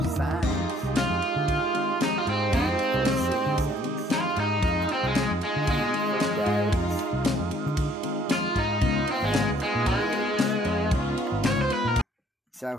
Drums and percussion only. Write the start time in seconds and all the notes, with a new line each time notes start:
0.04 floor tom
0.16 floor tom
0.31 floor tom
0.43 kick, crash
0.69 ride
0.96 snare, ride
1.22 ride
1.48 kick, ride
1.75 ride
2.01 snare, ride
2.27 ride
2.53 kick, ride
2.79 ride
3.05 snare, ride
3.31 ride
3.58 kick, ride
3.84 ride
4.10 snare, ride
4.36 ride
4.62 kick, ride
4.89 ride
5.15 snare, ride
5.41 ride
5.67 kick, ride
5.94 ride
6.20 snare, ride
6.46 ride
6.72 kick, ride
6.99 ride
7.25 snare, ride
7.51 ride
7.77 kick, ride
8.03 ride
8.29 snare, ride
8.56 kick, ride
8.81 kick, ride
9.07 ride
9.33 snare, ride
9.60 ride
9.86 kick, ride
10.13 ride
10.38 snare, ride
10.65 ride
10.91 kick, ride
11.17 ride
11.44 snare, ride
11.70 ride
11.96 kick, ride